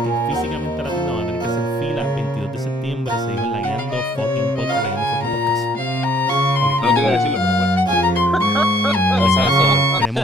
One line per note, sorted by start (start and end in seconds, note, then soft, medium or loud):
0.00 0.31 A#2 medium
0.00 0.35 A#2 medium
0.00 0.31 A#3 soft
0.00 0.32 C#4 soft
0.00 0.89 A#4 medium
0.00 0.33 C#5 soft
0.08 0.35 G#5 medium
0.31 0.86 C4 medium
0.31 0.86 D#4 soft
0.31 0.87 C5 soft
0.31 0.41 F#5 medium
0.36 0.91 D#2 medium
0.36 0.86 D#2 soft
0.63 0.89 D#5 medium
0.85 1.40 A3 soft
0.85 1.41 D#4 soft
0.85 1.42 C5 soft
0.89 1.44 F2 medium
0.89 1.40 F2 medium
0.89 1.46 A4 medium
0.89 1.16 F5 medium
1.17 1.44 D#5 medium
1.40 2.02 A#2 medium
1.40 3.04 A#3 soft
1.40 3.05 C#4 soft
1.40 3.05 A#4 soft
1.45 1.96 A#2 soft
1.45 2.82 A#4 medium
1.45 2.53 C#5 medium
2.00 2.54 C#3 medium
2.00 2.51 C#3 medium
2.55 3.09 C3 medium
2.55 3.06 C3 soft
3.06 3.60 A#2 medium
3.06 4.65 C#4 soft
3.06 4.66 F4 soft
3.06 4.67 A#4 soft
3.06 3.16 A#5 medium
3.06 3.18 A#5 medium
3.11 3.60 A#2 medium
3.37 3.45 G#5 medium
3.37 3.66 G#5 medium
3.63 4.17 C#3 medium
3.63 4.14 C#3 medium
3.63 3.69 F#5 medium
3.63 3.79 F#5 medium
3.78 3.93 F5 medium
3.78 3.83 F5 medium
3.90 4.17 D#5 medium
3.90 4.20 D#5 medium
4.18 4.73 C3 medium
4.18 4.67 C3 medium
4.18 4.57 C#5 medium
4.58 4.71 D#5 medium
4.58 4.73 D#5 medium
4.68 5.26 C#3 medium
4.68 6.26 C#4 soft
4.68 6.27 F4 soft
4.68 6.28 A#4 soft
4.68 4.86 F5 medium
4.68 4.84 F5 medium
4.72 5.21 C#3 medium
4.84 4.97 F#5 medium
4.84 4.91 F#5 medium
4.98 5.24 G#5 medium
4.98 5.23 G#5 medium
5.23 5.78 A#2 medium
5.23 5.75 A#2 medium
5.23 5.77 A#5 loud
5.23 5.78 A#5 medium
5.77 6.31 C3 medium
5.77 6.28 C3 medium
5.77 6.05 F5 medium
5.77 5.85 F5 medium
6.04 6.31 A#5 loud
6.04 6.12 A#5 medium
6.27 7.84 C#4 medium
6.27 7.85 F4 medium
6.27 7.85 G#4 medium
6.27 6.58 C#6 loud
6.31 6.83 C#3 medium
6.31 6.81 C#3 medium
6.31 6.58 C#6 loud
6.56 6.80 C6 medium
6.56 6.84 C6 medium
6.81 7.33 A#2 medium
6.81 7.36 A#2 medium
6.81 6.97 A#5 loud
6.81 6.99 A#5 loud
6.96 7.10 G#5 medium
7.09 7.37 F#5 loud
7.09 7.38 F#5 medium
7.36 7.86 F#2 medium
7.36 7.89 F#2 medium
7.36 7.76 F5 loud
7.36 7.78 F5 medium
7.76 7.90 F#5 medium
7.76 7.82 F#5 medium
7.86 9.42 C#4 medium
7.86 9.43 F4 medium
7.86 9.44 G#4 medium
7.86 8.02 G#5 loud
7.90 8.39 F2 medium
7.90 8.42 F2 medium
8.02 8.08 A#5 medium
8.02 8.09 A#5 medium
8.16 8.24 C6 medium
8.16 8.44 C6 loud
8.41 8.91 G#2 medium
8.41 8.97 G#2 medium
8.41 8.96 C#6 loud
8.41 8.94 C#6 loud
8.95 9.44 F#2 medium
8.95 9.47 F#2 medium
8.95 9.20 G#5 medium
8.95 9.19 G#5 loud
9.20 9.50 C6 loud
9.43 10.05 C#4 medium
9.43 10.05 F4 medium
9.43 10.05 A#4 medium
9.48 9.97 C#3 medium
9.48 9.98 C#3 loud
9.48 10.01 C#6 loud
9.48 9.78 C#6 loud
10.01 10.05 A#2 medium
10.01 10.05 A#5 loud